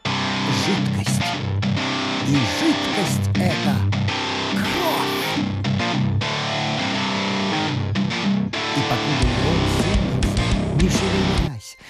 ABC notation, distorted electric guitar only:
X:1
M:4/4
L:1/16
Q:1/4=105
K:Cm
V:1 name="Distorted electric guitar" clef=bass
[C,,G,,C,]4 [A,,E,] [C,,G,,]2 [C,,G,,] [B,,F,] [C,,G,,]2 [C,,G,,] [C,,G,,C,]3 [C,,G,,] | [C,,G,,C,]4 [A,,E,] [C,,G,,]2 [C,,G,,] [B,,F,] [C,,G,,]2 [C,,G,,] [C,,G,,C,]3 [C,,G,,] | [C,,G,,C,]4 [A,,E,] [C,,G,,]2 [C,,G,,] [B,,F,] [C,,G,,]2 [D,,=A,,D,]4 [C,,G,,] | [C,,G,,C,]4 [A,,E,] [C,,G,,]2 [C,,G,,] [B,,F,] [C,,G,,]2 [D,,=A,,D,]4 [C,,G,,] |
[C,,G,,C,]4 [A,,E,] [C,,G,,]2 [C,,G,,] [B,,F,] [C,,G,,]2 [C,,G,,] [C,,G,,C,]3 [C,,G,,] |]